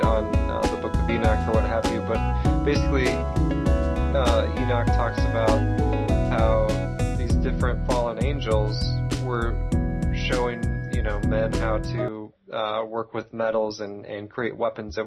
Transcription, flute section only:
0.00 2.22 B4 medium
0.00 5.76 B5 medium
0.00 4.53 E6 medium
0.00 2.43 G#6 medium
2.45 4.55 C#5 medium
2.45 5.83 C#6 medium
4.57 7.27 B4 medium
4.57 6.07 D#5 medium
4.57 5.78 G#6 loud
6.08 7.28 E5 medium
6.08 7.28 F#5 medium
6.08 7.29 E6 medium
6.08 7.29 F#6 medium
7.29 12.08 B4 medium
7.29 12.08 E5 medium
7.29 12.08 F#5 medium
7.29 12.08 E6 medium
7.29 9.70 F#6 medium
9.72 12.08 G#6 medium

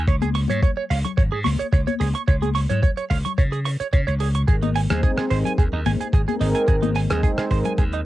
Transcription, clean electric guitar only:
0.08 0.15 C#5 medium
0.22 0.29 G#4 medium
0.35 0.39 C#6 medium
0.50 0.59 C#5 medium
0.63 0.70 C#5 medium
0.77 0.84 C#5 medium
0.90 0.98 F5 medium
1.05 1.11 C#6 medium
1.17 1.22 C#5 medium
1.32 1.39 G#4 medium
1.44 1.49 C#6 medium
1.59 1.66 C#5 medium
1.73 1.80 C#5 medium
1.87 1.94 C#5 medium
2.00 2.07 G#4 medium
2.15 2.21 C#6 medium
2.28 2.35 C#5 medium
2.42 2.49 G#4 medium
2.55 2.59 C#6 medium
2.69 2.79 C#5 medium
2.82 2.90 C#5 medium
2.97 3.04 C#5 medium
3.10 3.18 F5 medium
3.25 3.31 C#6 medium
3.38 3.42 C#5 medium
3.52 3.59 G#4 medium
3.65 3.70 C#6 medium
3.80 3.87 C#5 medium
3.93 4.00 C#5 medium
4.07 4.14 C#5 medium
4.20 4.28 G#4 medium
4.35 4.42 C#6 medium
4.48 4.55 G#4 medium
4.63 4.69 D#4 medium
4.76 4.80 G#5 medium
4.90 5.00 G#4 medium
5.03 5.10 G#4 medium
5.17 5.24 G#4 medium
5.30 5.38 C5 medium
5.45 5.52 G#5 medium
5.58 5.63 G#4 medium
5.73 5.79 D#4 medium
5.86 5.90 G#5 medium
6.00 6.07 G#4 medium
6.13 6.21 G#4 medium
6.28 6.34 G#4 medium
6.41 6.48 D#4 medium
6.55 6.62 G#5 medium
6.68 6.75 G#4 medium
6.82 6.89 D#4 medium
6.96 7.00 G#5 loud
7.10 7.20 G#4 medium
7.23 7.31 G#4 medium
7.38 7.44 G#4 medium
7.51 7.58 C5 medium
7.65 7.72 G#5 medium
7.78 7.83 G#4 medium
7.93 8.00 D#4 medium

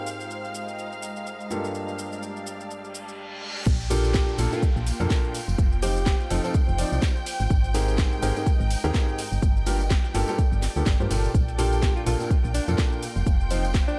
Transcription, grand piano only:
0.00 1.48 G#2 medium
0.00 1.48 C4 medium
0.00 1.48 G4 medium
0.00 1.48 G#4 medium
0.00 1.48 A#4 medium
1.50 3.64 G2 medium
1.50 3.64 A#3 medium
1.50 3.64 F4 medium
1.50 3.64 G4 medium
1.50 3.64 A4 medium
3.90 4.36 A#2 loud
3.90 4.36 A#3 medium
3.90 4.36 D4 medium
3.90 4.36 F4 medium
3.90 4.36 A4 loud
4.39 4.50 A#2 loud
4.39 4.50 A#3 medium
4.39 4.50 D4 medium
4.39 4.50 F4 medium
4.39 4.50 A4 loud
4.52 4.62 A#2 medium
4.52 4.62 A#3 medium
4.52 4.62 D4 medium
4.52 4.62 F4 medium
4.52 4.62 A4 medium
5.00 5.33 A#2 loud
5.00 5.33 A#3 loud
5.00 5.33 D4 medium
5.00 5.33 F4 loud
5.00 5.33 A4 loud
5.82 5.95 F3 medium
5.82 5.95 C4 medium
5.82 5.95 D#4 medium
5.82 5.95 F4 medium
5.82 5.95 C5 loud
6.30 6.41 F3 loud
6.30 6.41 C4 medium
6.30 6.41 D#4 medium
6.30 6.41 F4 medium
6.30 6.41 A4 loud
6.44 6.54 F3 loud
6.44 6.54 C4 medium
6.44 6.54 D#4 medium
6.44 6.54 F4 medium
6.44 6.54 A4 loud
6.78 6.97 F3 medium
6.78 6.97 C4 medium
6.78 6.97 D#4 medium
6.78 6.97 F4 medium
6.78 6.97 D5 loud
7.74 8.20 G#2 loud
7.74 8.20 C4 medium
7.74 8.20 G4 medium
7.74 8.20 G#4 medium
7.74 8.20 A#4 loud
8.22 8.34 G#2 loud
8.22 8.34 C4 medium
8.22 8.34 G4 medium
8.22 8.34 G#4 medium
8.22 8.34 A#4 loud
8.36 8.46 G#2 medium
8.36 8.46 C4 medium
8.36 8.46 G4 medium
8.36 8.46 G#4 medium
8.36 8.46 A#4 medium
8.84 9.17 G#2 loud
8.84 9.17 C4 medium
8.84 9.17 G4 loud
8.84 9.17 G#4 loud
8.84 9.17 A#4 loud
9.66 9.79 G2 medium
9.66 9.79 A#3 medium
9.66 9.79 F4 medium
9.66 9.79 G4 medium
9.66 9.79 A#4 loud
10.14 10.25 G2 loud
10.14 10.25 A#3 medium
10.14 10.25 F4 medium
10.14 10.25 G4 medium
10.14 10.25 A4 loud
10.28 10.38 G2 loud
10.28 10.38 A#3 medium
10.28 10.38 F4 medium
10.28 10.38 G4 medium
10.28 10.38 A4 loud
10.76 10.86 G2 medium
10.76 10.86 A#3 medium
10.76 10.86 F4 medium
10.76 10.86 G4 medium
10.76 10.86 A4 medium
11.00 11.08 G2 medium
11.00 11.08 A#3 medium
11.00 11.08 F4 medium
11.00 11.08 G4 medium
11.00 11.08 C5 loud
11.11 11.29 A#2 medium
11.11 11.29 A#3 medium
11.11 11.29 F4 medium
11.11 11.29 G4 medium
11.11 11.29 A4 medium
11.58 12.04 A#2 loud
11.58 12.04 A#3 medium
11.58 12.04 D4 medium
11.58 12.04 F4 medium
11.58 12.04 A4 loud
12.06 12.18 A#2 medium
12.06 12.18 A#3 medium
12.06 12.18 D4 medium
12.06 12.18 F4 medium
12.06 12.18 A4 loud
12.20 12.30 A#2 medium
12.20 12.30 A#3 medium
12.20 12.30 D4 medium
12.20 12.30 F4 medium
12.20 12.30 A4 medium
12.68 13.01 A#2 loud
12.68 13.01 A#3 medium
12.68 13.01 D4 medium
12.68 13.01 F4 medium
12.68 13.01 A4 loud
13.51 13.63 F3 medium
13.51 13.63 C4 medium
13.51 13.63 D#4 medium
13.51 13.63 F4 medium
13.51 13.63 C5 loud

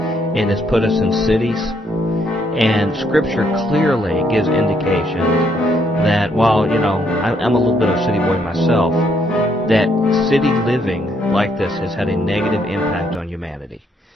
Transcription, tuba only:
0.34 0.46 G#2 medium
0.71 1.21 A1 medium
1.46 1.59 C2 medium
1.85 2.33 A1 medium
2.60 2.72 C2 medium
2.98 3.46 C2 loud
3.72 3.84 C2 medium
4.08 4.55 B1 loud
4.81 4.93 C#2 medium
5.17 5.42 E2 loud
5.54 5.79 E2 loud
5.92 6.05 E2 medium
6.31 6.79 D2 loud
7.06 7.18 F2 medium
7.42 7.90 B1 loud
8.17 8.29 D2 loud
8.53 9.01 E2 loud
9.28 9.40 A#1 medium
9.65 10.15 A1 medium
10.41 10.54 B1 medium
10.81 11.55 C2 loud
11.96 12.70 D2 medium
13.11 13.15 F2 loud

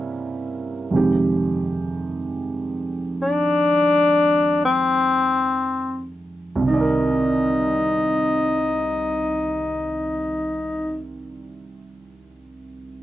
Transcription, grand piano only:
0.00 0.91 C3 medium
0.00 0.92 G3 medium
0.00 0.92 A#3 medium
0.00 0.93 C#4 medium
0.00 0.93 E4 medium
0.91 6.65 F2 soft
0.91 6.60 C3 soft
0.91 6.66 D#3 soft
0.91 6.66 G#3 soft
0.96 6.67 G4 soft
6.56 10.94 C2 soft
6.61 11.00 C3 soft
6.68 11.07 D#3 soft
6.74 11.13 D5 soft
6.81 11.19 A#4 soft

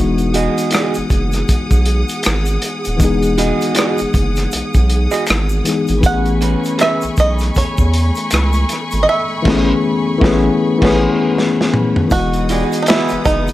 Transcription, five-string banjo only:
6.06 6.81 F#5 loud
6.81 7.19 E5 medium
7.20 7.54 D#5 medium
7.58 9.07 C#5 medium
9.03 9.08 D#5 medium
9.09 11.32 E5 medium
12.12 12.82 F#4 loud
12.83 12.88 D#4 medium
12.88 13.25 E4 medium
13.26 13.54 D#4 medium

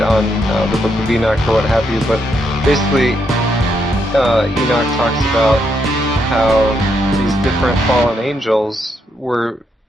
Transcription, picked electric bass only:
0.10 0.40 G#1 loud
0.42 0.71 G1 loud
0.73 1.03 A1 loud
1.06 1.35 D1 medium
1.38 1.67 D1 loud
1.69 2.29 C2 loud
2.34 2.63 D1 medium
2.65 2.95 G1 loud
2.97 3.27 G1 medium
3.29 3.59 A#1 loud
3.61 3.91 F1 loud
3.93 4.23 G1 medium
4.25 4.55 G1 medium
4.57 5.17 D2 loud
5.21 5.50 C#2 loud
5.52 5.82 C2 loud
5.84 6.14 D2 medium
6.16 6.76 C2 medium
6.81 7.40 G1 medium
7.44 7.74 F1 medium
7.76 8.06 D1 loud

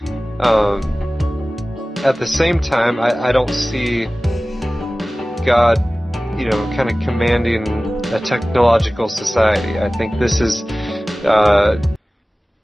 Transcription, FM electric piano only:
0.00 0.43 A3 medium
0.00 0.44 D4 medium
0.00 0.44 E4 medium
0.00 0.45 F#4 medium
0.00 0.45 C#5 loud
0.43 1.15 A3 loud
0.43 1.15 D4 medium
0.43 1.16 E4 medium
0.43 1.16 F#4 medium
0.43 1.16 C#5 loud
1.19 1.72 A3 medium
1.19 1.72 D4 medium
1.19 1.73 E4 medium
1.19 1.73 F#4 medium
1.19 1.73 C#5 loud
1.76 3.43 A3 medium
1.76 3.43 D4 medium
1.76 3.43 E4 medium
1.76 3.44 F#4 medium
1.76 3.44 C#5 medium
3.47 4.19 A3 loud
3.47 4.19 D4 medium
3.47 4.19 E4 medium
3.47 4.19 F#4 medium
3.47 4.20 C#5 loud
4.23 4.76 A3 loud
4.23 4.76 D4 medium
4.23 4.76 F#4 medium
4.23 4.77 G4 medium
4.23 4.77 B4 loud
4.79 6.47 G3 medium
4.79 6.46 A3 medium
4.79 6.47 D4 medium
4.79 6.48 B4 medium
4.79 6.47 F#5 medium
6.51 7.23 G3 medium
6.51 7.23 A3 loud
6.51 7.23 D4 medium
6.51 7.24 B4 loud
6.51 7.23 F#5 medium
7.27 7.80 G3 medium
7.27 7.80 A3 medium
7.27 7.80 D4 medium
7.27 7.81 B4 loud
7.27 7.80 F#5 medium
7.83 9.52 G3 medium
7.83 9.50 A3 medium
7.83 9.51 D4 medium
7.83 9.52 B4 medium
7.83 9.51 F#5 medium
9.55 10.27 G3 medium
9.55 10.27 A3 loud
9.55 10.27 D4 medium
9.55 10.27 B4 loud
10.31 10.83 A3 loud
10.31 10.84 D4 medium
10.31 10.84 E4 medium
10.31 10.84 F#4 medium
10.31 10.84 C#5 loud
10.87 11.96 A3 medium
10.87 11.96 D4 medium
10.87 11.96 E4 medium
10.87 11.96 F#4 medium
10.87 11.96 C#5 medium

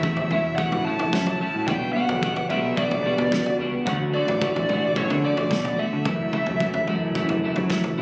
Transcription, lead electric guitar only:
0.00 0.55 E5 medium
0.56 0.82 F#5 medium
0.85 1.70 A5 loud
1.67 1.93 G5 medium
1.93 2.45 F#5 medium
2.50 2.78 E5 medium
2.76 3.55 D5 medium
3.86 3.94 F#5 loud
4.14 4.97 D5 medium
4.98 5.23 C#5 medium
5.25 5.81 D5 medium
5.79 6.85 E5 medium

